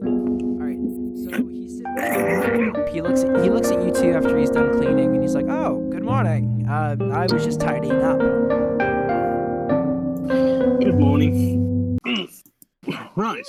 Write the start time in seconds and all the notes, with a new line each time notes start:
0.02 G3 B3 F4
0.07 G#4
1.85 G5
2.02 D5 F5
2.15 G3 G4 B4 D5
2.33 G#4 B4
2.44 A#3 A#4
2.75 D4 D5
3.05 C4 C5
3.29 C5
3.35 G3 A#3 F4 A#4
3.64 D4 D5
3.95 C4 C5
4.25 A#3 A#4
4.56 A#3 A#4
4.86 F3 G#3 C4 D#4 C5
6.09 A#2 G#3 D4
7.00 G3 G4
7.30 D#3 G3 A#3 D4 A#4
7.60 D4 D5
7.90 C4 C5
8.20 A#3 A#4
8.50 D4 D5
8.80 G4 G5
9.09 F4 F5
9.69 D3 F3 C4 D4 D5
10.30 C4 C5
10.61 B3 B4
10.91 G2 F3 B3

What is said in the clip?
right. So he's sitting there. up. He looks at he looks at you two after he's done cleaning, and he's like, "Oh, good morning. Um, I was just tidying up." Good morning. right.